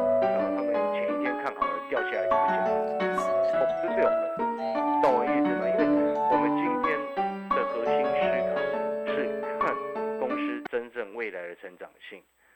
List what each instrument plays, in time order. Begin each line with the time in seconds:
Already playing: grand piano B3 B4 B5, vibraphone C#5 E5
0.21 grand piano G3 G4 G5
0.39 grand piano D4 D5 D6, vibraphone B4 D5
0.58 vibraphone B4 D5
0.74 grand piano G#3 G#4 G#5
1.08 grand piano D4 D5 D6
1.25 grand piano G#4 G#5 G#6
1.61 grand piano C#4 C#5 C#6
1.96 grand piano F#4 F#5 F#6
2.14 vibraphone C#5 E5
2.31 grand piano C#4 C#5 C#6, vibraphone F#5 A5
2.48 grand piano F#3 F#4 F#5, vibraphone E5 G5
2.65 grand piano A3 A4 A5, vibraphone D5 F#5
3.00 grand piano F#3 F#4 F#5
3.16 grand piano C#4 C#5 C#6, vibraphone C#5 E5
3.36 vibraphone C5 E5
3.53 grand piano E3 E4 E5
3.69 vibraphone F#5
3.77 vibraphone E5
3.87 grand piano A#3 A#4 A#5, vibraphone D5
3.96 vibraphone E5
4.05 grand piano E4 E5 E6
4.39 grand piano A#3 A#4 A#5
4.58 vibraphone E5 G5
4.75 grand piano D4 D5 D6, vibraphone F#5 A5
5.09 grand piano A3 A4 A5, vibraphone D5 F#5
5.26 grand piano D3 D4 D5
5.44 grand piano F#3 F#4 F#5
5.62 vibraphone B4 E5
5.78 grand piano D3 D4 D5, vibraphone B4 D5
5.96 grand piano A3 A4 A5
6.15 vibraphone F#5 A5
6.31 grand piano D3 D4 D5, vibraphone G5 B5
6.65 grand piano B3 B4 B5
6.83 grand piano C#4 C#5 C#6
7.17 grand piano G3 G4 G5
7.50 grand piano C#4 C#5 C#6
7.70 vibraphone A4 D5
7.86 grand piano A3 A4 A5, vibraphone D5 F#5
8.03 grand piano C#3 C#4 C#5, vibraphone D5 F#5
8.21 grand piano F#3 F#4 F#5, vibraphone C#5 E5
8.39 vibraphone A4 D5
8.56 grand piano C#3 C#4 C#5
8.73 grand piano A3 A4 A5
9.07 grand piano C#3 A3 D5
9.43 grand piano A3 A4 A5
9.60 grand piano C#3 D5 C#6
9.95 grand piano A3 A4 A5
10.30 grand piano D4 D5 D6